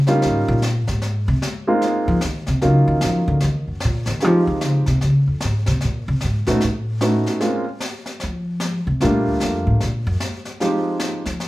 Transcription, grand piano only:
0.08 G3 A#3 C#4 D#4 F4
1.67 G#3 A#3 C4 D#4 F4
2.62 F#3 A#3 C#4 D#4 F4
4.22 F3 G#3 C4 D#4 G4
6.47 A3 B3 C#4 D#4 F#4
7.01 A3 B3 C#4 D#4 F#4
7.40 G#3 A#3 C4 C#4 F4
9.01 G3 A3 A#3 D4 F4
10.61 F3 G#3 C4 D#4 G4

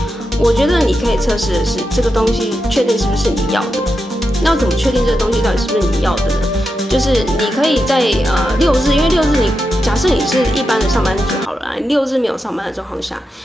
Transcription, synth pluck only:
0.07 G4
0.20 A#3
0.32 A#3
0.44 F4
0.56 G3
0.69 A#3
0.81 G4
0.93 A#4
1.05 F3
1.18 D4
1.29 A#3
1.42 F3
1.54 G3
1.67 A#3
1.78 D4
1.91 F3
2.03 G4
2.15 A#3
2.27 A#3
2.40 F4
2.51 G3
2.64 A#3
2.76 G4
2.88 A#4
3.00 F3
3.13 D4
3.24 A#3
3.37 F3
3.49 G3
3.62 A#3
3.73 D4
3.86 F3
3.98 G4
4.10 A#3
4.22 A#3
4.35 F4
4.47 G3
4.59 A#3
4.71 G4
4.84 A#4
4.95 F3
5.08 D4
5.20 A#3
5.32 F3
5.44 G3
5.57 A#3
5.68 D4
5.81 F3
5.93 G4
6.05 A#3
6.17 G4
6.30 D4
6.42 F3
6.54 G3
6.66 A#4
6.79 G3
6.90 F3
7.03 C4
7.15 A3
7.27 F3
7.39 G3
7.52 A3
7.64 C4
7.76 F3
7.88 G4
8.01 A3
8.12 A3
8.25 F4
8.37 G3
8.49 A3
8.61 G4
8.74 A4
8.85 F3
8.98 C4
9.10 A3
9.22 F3
9.34 G3
9.47 A3
9.59 C4
9.71 F3
9.83 G4
9.96 A3
10.07 A3
10.20 F4
10.32 G3
10.45 A3
10.56 G4
10.69 A4
10.81 F3
10.93 C4
11.05 A3
11.18 F3
11.29 G3
11.42 A3

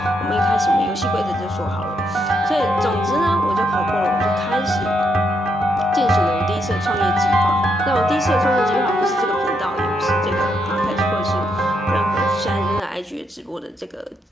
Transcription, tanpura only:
Already playing: G2 D3 G3
0.23 G3
0.73 G3
1.21 G2
1.71 D3
2.17 G3
2.66 G3
3.16 G2
3.62 D3
4.11 G3
4.57 G3
5.05 G2
5.51 D3
6.00 G3
6.11 D3
6.56 G3
7.02 G3
7.50 G2
7.97 D3
8.42 G3
8.88 G3
9.35 G2
9.80 D3
10.26 G3
10.71 G3
11.16 G2
11.62 D3
12.06 G3
12.51 G3

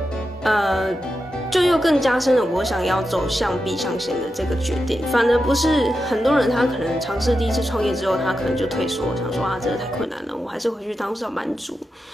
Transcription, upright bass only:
Already playing: D2
0.72 E2
1.03 C2
1.33 B1
1.63 A1
2.55 D2
2.85 B1
3.16 A1
3.47 G1
4.39 D2
5.32 D2
6.24 C2
7.15 D2
8.08 C2
8.38 G1
8.69 A1
9.00 B1
9.31 C2
9.61 B1
9.93 A1

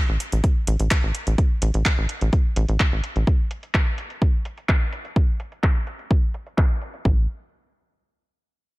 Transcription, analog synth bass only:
0.09 A1
0.32 A1
0.67 A1
0.80 A1
1.03 A1
1.27 A1
1.62 A1
1.74 A1
1.98 A1
2.21 A1
2.56 A1
2.69 A1
2.92 A1
3.16 A1
7.05 A1

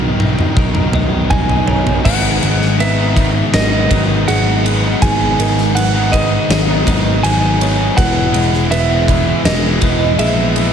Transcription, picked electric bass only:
Already playing: B1
0.57 B1
2.05 G#1
2.43 G#1
3.53 G#1
3.91 G#1
4.28 G#1
5.02 G#1
5.39 G#1
6.49 G#1
6.87 G#1
7.24 G#1
7.98 E1
8.34 E1
9.45 E1
9.82 E1
10.19 A#1

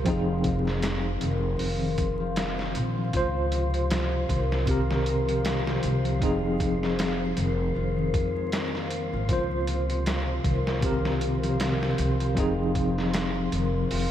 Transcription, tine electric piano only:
0.04 F3 C4 D#4
0.10 G#4
3.15 F4 C5
4.66 C3 C4 G4
4.71 A#4
6.20 F3 C4 D#4
6.25 G#4
9.31 F4 C5
10.81 C3 C4 G4
10.86 A#4
12.35 F3 C4 D#4
12.40 G#4

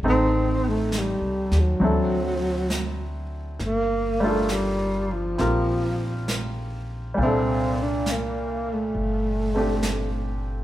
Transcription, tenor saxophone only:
0.09 C4
0.69 A3
0.99 G3
1.59 F#3
3.64 A#3
4.22 A3
4.52 G3
5.13 F3
7.23 C4
7.83 D4
8.12 A#3
8.74 A3

